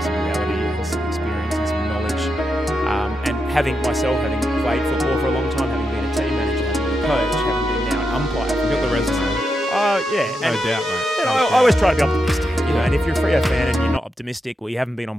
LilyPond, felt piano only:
\new Staff \with { instrumentName = "Felt piano" } { \time 4/4 \key ees \minor \tempo 4 = 103 ees'8 ges'4 f'4 ees'4 des'8 | ees'8 ges'4 f'4 ees'4 des'8 | ees'8 ges'4 f'4 ees'4 des'8 | ees'8 ges'4 f'4 ees'4 des'8 |
r1 | ees'8 ges'4 f'4 ees'4 des'8 | }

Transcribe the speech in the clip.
some reality and some experience and some knowledge. Um, and having myself, having played football for a long time, having been a team manager, having been a coach, having been now an umpire for you got the years. resume. Uh, yeah, no and doubt, mate. you know, no I, doubt. I always try to be optimistic, you know. And if you're a Freo fan and you're not optimistic, well, you haven't been on